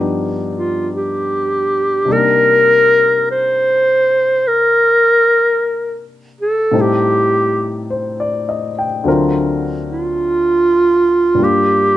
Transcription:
Already playing: G2 F3 B3 D#4 G4 A#4
0.55 F4
0.95 G4
2.05 C3 G3 D4 D#4
2.11 A#3 A#4
3.31 C5
4.47 A#4
6.41 A4
6.71 A2 G3 C4 D#4 A4
6.81 G4
7.90 C5
8.20 D5
8.49 D#5
8.79 G5
9.03 D2 D3 F#3 C4
9.08 F4 A#4
9.91 F4
11.35 G2 G3
11.39 A#3 F4
11.43 G4

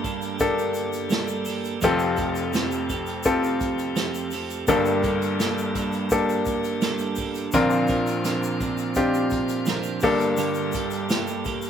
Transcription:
Already playing: G1 G2 G3 A#3 D4 G4 A4
0.04 G3 A#3 D4 A4, kick, closed hi-hat, shaker
0.22 closed hi-hat, shaker
0.39 A#3 D4 G4 A4, kick, closed hi-hat, shaker
0.59 closed hi-hat, shaker
0.74 closed hi-hat, shaker
0.93 closed hi-hat, shaker
1.10 G3 A#3 D4 A4, snare, closed hi-hat, shaker
1.28 shaker
1.45 G3 A#3 D4 A4, snare, open hi-hat, shaker
1.65 closed hi-hat, shaker
1.81 F1 F2 F3 A3 C4 F4 G4 A4, kick, closed hi-hat, shaker
1.99 closed hi-hat, shaker
2.17 C4 G4 A4, kick, closed hi-hat, shaker
2.35 closed hi-hat, shaker
2.53 F3 C4 G4 A4, snare, closed hi-hat, shaker
2.72 closed hi-hat, shaker
2.90 C4 G4 A4, kick, closed hi-hat, shaker
3.06 closed hi-hat, shaker
3.23 C4 F4 G4 A4, kick, closed hi-hat, shaker
3.44 closed hi-hat, shaker
3.60 kick, closed hi-hat, shaker
3.79 closed hi-hat, shaker
3.96 F3 C4 G4 A4, snare, closed hi-hat, shaker
4.14 closed hi-hat, shaker
4.31 C4 G4 A4, snare, open hi-hat, shaker
4.50 closed hi-hat, shaker
4.66 G1 G2 D3 G3 A#3 D4 G4 A4, kick, closed hi-hat, shaker
4.85 shaker
5.03 G3 A#3 D4 A4, kick, closed hi-hat, shaker
5.22 closed hi-hat, shaker
5.40 G3 A#3 D4 A4, snare, closed hi-hat, shaker
5.58 shaker
5.75 G3 A#3 D4 A4, kick, closed hi-hat, shaker
5.93 closed hi-hat, shaker
6.10 A#3 D4 G4 A4, kick, closed hi-hat, shaker
6.29 closed hi-hat, shaker
6.45 kick, closed hi-hat, shaker
6.64 closed hi-hat, shaker
6.82 G3 A#3 D4 A4, snare, closed hi-hat, shaker
6.99 closed hi-hat, shaker
7.16 D4 A4, kick, open hi-hat, shaker
7.20 G3 A#3
7.35 closed hi-hat, shaker
7.52 A#1 A#2 D3 F3 C4 D4 F4 A#4 C5, kick, closed hi-hat, shaker
7.70 closed hi-hat, shaker
7.87 C4 D4 A#4, kick, closed hi-hat, shaker
7.92 F3
8.07 closed hi-hat, shaker
8.24 F3 C4 D4 A#4, snare, closed hi-hat, shaker
8.43 shaker
8.60 F3 C4 D4 A#4, kick, closed hi-hat, shaker
8.78 closed hi-hat, shaker
8.95 C4 D4 F4 G4, kick, closed hi-hat, shaker
9.14 shaker
9.30 kick, closed hi-hat, shaker
9.49 closed hi-hat, shaker
9.66 F3 C4 D4 A#4, snare, closed hi-hat, shaker
9.83 closed hi-hat, shaker
10.00 G1 G2 G3 A#3 D4 G4 A4, kick, snare, open hi-hat, shaker
10.05 G3
10.20 closed hi-hat, shaker
10.37 G2 D3 G3 A#3 G4 A4, closed hi-hat, shaker
10.55 closed hi-hat, shaker
10.72 A#3 G4 A4, kick, closed hi-hat, shaker
10.77 G3
10.91 closed hi-hat, shaker
11.09 G3 A#3 G4 A4, snare, closed hi-hat, shaker
11.27 closed hi-hat, shaker
11.45 G3 A#3 G4 A4, kick, closed hi-hat, shaker
11.62 closed hi-hat, shaker

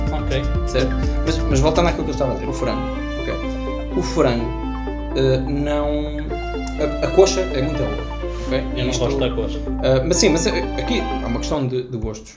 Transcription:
Already playing: A1 A2 A3 D5 F5
0.07 D4 A4, kick, shaker
0.19 D6, mid tom
0.31 shaker
0.43 A1, shaker
0.55 F4, kick
0.67 shaker
0.79 C4 A4, shaker
0.91 G6
1.03 D4 A4, kick, shaker
1.15 F5
1.27 E4 D5, mid tom, shaker
1.39 A4, shaker
1.51 C4 F5, kick
1.63 A4
1.75 A1 D4 A5, shaker
1.87 A5, shaker
1.99 A1 C4 G4 A4
2.11 C5
2.23 G4
2.35 E5
2.47 E4 G4 C5
2.59 G5
2.71 C4
2.95 D4 D5
3.09 C4
3.19 E4 G4
3.31 C6
3.43 C4 G4 C5
3.55 C5
3.67 D4 G4
3.79 E5
3.91 C4 G4 B4
4.03 G5
4.39 E4 A4
4.63 C4 G4
4.75 C6
4.87 D4 G4
4.99 C5
5.11 E4 G4
5.23 E5
5.35 C4 G4
5.47 G5
5.59 D4
5.83 A1 A2 D4
6.06 A4
6.14 F4
6.18 G6
6.30 F4 A4 F5
6.42 F5
6.54 C4 A4
6.66 A5
6.77 D4 A4 D5 E5
6.90 D6
7.03 E4
7.27 C4
7.50 D4 A4
7.62 G6
7.75 D4 A4 D5
7.86 F5
7.98 A4
8.11 A5
8.22 F4 A4 C5
8.34 D6
8.47 C4
8.71 D4
8.95 E4 A4
9.06 D5
9.19 C4 A4
9.31 D6
9.43 D4 D5
9.55 A4
9.67 A1 C4 G4
9.79 G5
9.93 A3
10.15 E4 A5
10.27 C5 G5
10.37 C4 G4
10.51 C6
10.63 D4 G4 G5
10.75 C5
10.87 E4 G4
10.99 E5
11.11 C4 G4
11.23 G5
11.35 D4

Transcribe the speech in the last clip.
Ok. certo? Mas, mas voltando àquilo que eu estava a dizer, o frango, ok? O frango eh, não... A, a coxa é muito boa, ok? Eu não Isto- gosto da coxa. eh, mas sim, mas aqui é uma questão de, de gostos.